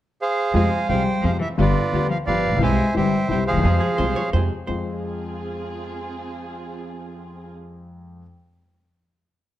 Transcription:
0.22 G#4 C5 F5
0.52 F2 C3 F3 G#3 C4 F4 G#4 C5 F5 G#5
0.88 C2 C3 F3 G3 G#3 C4 F4 G#4 C5 G5
1.21 F2 C3 F3 G#3 C4 F4 G#4 F5
1.39 E3 E5
1.56 G1 G2 D3 G3 B3 F4 G4
1.60 F4 B4 D5
1.92 D2 D3 G3 B3 F4 G4
2.08 F3 F5
2.26 G1 G2 D3 F3 G3 B3 F4 G4 B4 D5 F5
2.49 A1
2.53 A#1 B1
2.58 B1 C2 C3 E3 G3 G#3 C4 E4
2.62 G4 C5 E5 G#5
2.94 G1 G2 C3 E3 G3 C4 E4 G4 C5 E5 G5
3.28 C2 C3 E3 G3 C4 E4 G4 G5
3.46 F3 G#4 C5 F5
3.51 D2 D#2
3.57 D#2 E2
3.63 F2 C3 F3 G#3 C4 F4 G#4
3.80 G#4
3.98 C2 C3 F3 G#3 C4 F4 G#4 C5
4.16 C#5
4.33 F2 C3 F3 G#3 C4 F4 G#4 C5
4.67 F2 G#3 C4 F4 G#4 C5

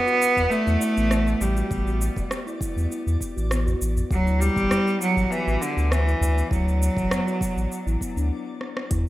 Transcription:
Already playing: B3 D5
0.07 F#4, shaker
0.22 shaker
0.37 E2, kick, shaker
0.51 A3, shaker
0.66 E2 E4, shaker
0.80 E4, shaker
0.96 A1 B3, shaker
1.11 cross-stick, shaker
1.27 shaker
1.41 A1 G3, udu, shaker
1.56 F#4, shaker
1.71 A1 B3, kick, shaker
1.87 F#4, shaker
2.01 shaker
2.16 E1, kick, shaker
2.31 cross-stick, shaker
2.47 E4, shaker
2.61 E4, kick, shaker
2.76 E2 B3, shaker
2.91 E4, shaker
3.07 E2, shaker
3.21 kick, shaker
3.36 A1 F#4, shaker
3.50 B3, cross-stick, shaker
3.66 F#4, udu, shaker
3.81 A1, shaker
3.97 udu, shaker
4.11 D2 F#3, kick, shaker
4.26 E4, shaker
4.40 G3 E4, shaker
4.56 A1 B3, kick, shaker
4.70 E4, cross-stick, udu, shaker
4.87 shaker
5.01 F#3, shaker
5.16 A1 F#4, kick, shaker
5.30 E3 B3, shaker
5.46 A1 F#4, shaker
5.61 D3, shaker
5.77 D2, shaker
5.92 E3, cross-stick, shaker
6.06 E4, shaker
6.20 D2 E4, udu, shaker
6.36 B3, shaker
6.51 D2 F#3 E4, kick, shaker
6.68 shaker
6.83 shaker
6.97 A1 F#4, kick, shaker
7.11 B3, cross-stick, udu, shaker
7.27 F#4, shaker
7.41 kick, shaker
7.57 A1, shaker
7.72 shaker
7.86 A1 E4, shaker
8.01 B3, kick, shaker
8.16 D2 D4, shaker
8.61 cross-stick
8.77 cross-stick
8.91 E2 E4 D5, kick, closed hi-hat, shaker

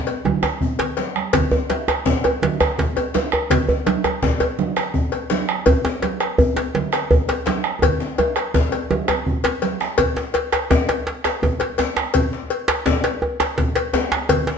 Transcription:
0.07 cowbell, djembe tone, high conga
0.25 bombo rim, high conga, djembe tone, low conga
0.43 bombo rim, cowbell, djembe slap, djembe tone, high conga
0.61 bombo low, high conga, djembe bass
0.79 bombo rim, cowbell, djembe slap, djembe tone, low conga
0.97 cowbell, djembe slap, high conga
1.16 bombo rim, high conga
1.33 bombo low, cowbell, djembe slap, djembe bass, low conga
1.51 djembe slap, djembe tone, djembe bass
1.70 bombo rim, cowbell, djembe slap, high conga
1.88 bombo rim, cowbell, djembe tone
2.06 bombo low, djembe slap, djembe tone, djembe bass
2.24 bombo rim, cowbell, djembe tone
2.42 djembe slap, high conga, low conga
2.60 bombo rim, cowbell, djembe slap, high conga, djembe bass
2.78 bombo rim, bombo low, djembe slap, djembe bass
2.96 bombo rim, cowbell, djembe tone
3.14 cowbell, djembe slap, high conga, djembe tone
3.32 bombo rim, djembe tone
3.50 bombo rim, bombo low, cowbell, djembe slap, low conga, djembe bass
3.69 djembe slap, djembe tone, djembe bass
3.86 bombo rim, cowbell, djembe slap, high conga
4.04 bombo rim, cowbell, djembe tone
4.23 bombo low, djembe slap, djembe tone, djembe bass
4.40 bombo rim, cowbell, djembe tone
4.59 high conga, low conga
4.76 bombo rim, cowbell, djembe slap, high conga
4.94 bombo rim, bombo low, djembe slap, djembe bass
5.12 bombo rim, cowbell, djembe tone
5.30 cowbell, djembe slap, high conga
5.49 bombo rim
5.66 bombo rim, bombo low, cowbell, djembe bass, low conga
5.85 djembe slap, djembe tone
6.02 bombo rim, cowbell, djembe slap, high conga
6.20 bombo rim, cowbell
6.38 bombo low, djembe bass
6.56 bombo rim, cowbell, djembe slap, djembe tone
6.75 djembe slap, high conga, low conga
6.92 bombo rim, cowbell, djembe slap, high conga
7.10 bombo rim, bombo low, djembe slap, djembe bass
7.28 bombo rim, cowbell, djembe slap, djembe tone
7.46 cowbell, djembe slap, high conga
7.64 bombo rim
7.82 bombo low, cowbell, djembe tone, high conga, djembe bass, low conga
8.00 bombo rim, djembe slap, djembe tone, high conga
8.18 cowbell, high conga, djembe tone
8.36 bombo rim, cowbell, djembe slap
8.54 bombo rim, bombo low, djembe slap, djembe tone, high conga, djembe bass
8.72 bombo rim, cowbell, djembe tone, high conga
8.90 djembe slap, high conga, djembe tone, low conga
9.08 bombo rim, cowbell, djembe tone, djembe bass
9.26 bombo low, high conga, djembe bass
9.44 bombo rim, cowbell, djembe slap, high conga, djembe bass
9.62 bombo rim, cowbell, djembe slap, high conga
9.80 bombo rim, djembe slap
9.98 bombo rim, bombo low, cowbell, djembe tone, djembe bass
10.16 djembe slap
10.34 cowbell, djembe slap
10.52 bombo rim, cowbell, djembe slap
10.70 bombo rim, bombo low, djembe slap, djembe tone, djembe bass
10.89 bombo rim, cowbell, djembe slap
11.07 djembe slap
11.24 bombo rim, cowbell, djembe slap
11.42 bombo low, djembe slap, djembe tone, djembe bass
11.60 cowbell, djembe slap
11.78 bombo rim, cowbell, djembe slap, djembe tone
11.96 bombo rim, djembe slap
12.14 bombo rim, bombo low, cowbell, djembe bass
12.33 djembe slap
12.50 cowbell, djembe slap
12.68 bombo rim, cowbell, djembe slap
12.86 bombo rim, bombo low, djembe slap, djembe tone
13.04 bombo rim, cowbell, djembe slap
13.22 djembe tone
13.40 bombo rim, cowbell, djembe slap
13.58 bombo low, djembe slap, djembe bass
13.75 cowbell, djembe slap
13.93 bombo rim, cowbell, djembe slap, djembe tone
14.12 bombo rim, djembe slap
14.29 bombo low, cowbell, djembe slap, djembe bass, low conga
14.47 djembe slap

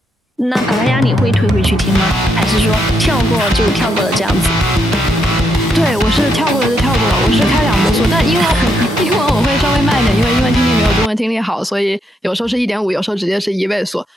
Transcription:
0.55 snare
0.71 snare
0.86 high tom
1.02 high tom
1.18 mid tom
1.34 mid tom
1.49 floor tom
1.64 floor tom
1.80 A1 A2 E3, kick, open hi-hat
1.95 A1 A2 E3, kick
2.10 B1 B2 F#3, kick, open hi-hat
2.27 A1 A2 E3, kick
2.42 C2 C3 G3, snare, open hi-hat
2.57 A1 A2 E3, kick, snare
2.73 A1 A2 E3, kick, open hi-hat
2.89 A1 A2 E3, kick
3.04 A1 A2 E3, kick, open hi-hat
3.20 A1 A2 E3, kick
3.35 muted distorted electric guitar stroke, muted picked electric bass stroke, open hi-hat
3.51 F2 F3 C4, kick
3.67 A1 A2 E3, snare, open hi-hat
3.82 muted distorted electric guitar stroke, muted picked electric bass stroke
3.98 muted distorted electric guitar stroke, muted picked electric bass stroke, open hi-hat
4.14 muted distorted electric guitar stroke, muted picked electric bass stroke
4.30 A1 A2 E3, kick, open hi-hat
4.45 A1 A2 E3, kick
4.60 B1 B2 F#3, kick, open hi-hat
4.76 A1 A2 E3, kick
4.92 C2 C3 G3, snare, open hi-hat
5.08 A1 A2 E3, kick, snare
5.23 A1 A2 E3, kick, open hi-hat
5.38 A1 A2 E3, kick
5.55 A1 A2 E3, kick, open hi-hat
5.70 A1 A2 E3, kick
5.86 muted distorted electric guitar stroke, muted picked electric bass stroke, open hi-hat
6.01 F2 F3 C4, kick
6.16 A1 A2 E3, snare, open hi-hat
6.31 muted distorted electric guitar stroke, muted picked electric bass stroke
6.48 muted distorted electric guitar stroke, muted picked electric bass stroke, open hi-hat
6.62 muted distorted electric guitar stroke, muted picked electric bass stroke
6.78 A1 A2 E3, kick, open hi-hat
6.94 A1 A2 E3, kick
7.10 B1 B2 F#3, kick, open hi-hat
7.25 A1 A2 E3, kick
7.42 C2 C3 G3, snare, open hi-hat
7.58 A1 A2 E3, kick, snare
7.73 A1 A2 E3, kick, open hi-hat
7.89 A1 A2 E3, kick
8.04 A1 A2 E3, kick, open hi-hat
8.20 A1 A2 E3, kick
8.35 muted distorted electric guitar stroke, muted picked electric bass stroke, open hi-hat
8.50 F2 F3 C4, kick
8.65 A1 A2 E3, snare, open hi-hat
8.82 muted picked electric bass stroke, muted distorted electric guitar stroke
8.97 muted picked electric bass stroke, muted distorted electric guitar stroke, open hi-hat
9.13 muted distorted electric guitar stroke, muted picked electric bass stroke, snare
9.28 A1 A2 E3, kick, open hi-hat
9.44 A1 A2 E3, kick
9.59 B1 B2 F#3, kick, open hi-hat
9.75 A1 A2 E3, kick
9.91 C2 C3 G3, snare, open hi-hat
10.07 A1 A2 E3, kick
10.23 A1 A2 E3, kick, open hi-hat
10.38 A1 A2 E3, kick
10.54 E2 E3 B3 E4, kick, open hi-hat
10.86 A1 A2 E3, kick, open hi-hat
11.00 G1 G2 D3

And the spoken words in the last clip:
那爬爬鸭你会退回去听吗？还是说跳过就跳过了这样子？对，我是跳过了就跳过了。我是开两倍速，但英文英文我会稍微慢一点，因为英文听力没有中文听力好，所以有时候是一点五，有时候直接是一倍速。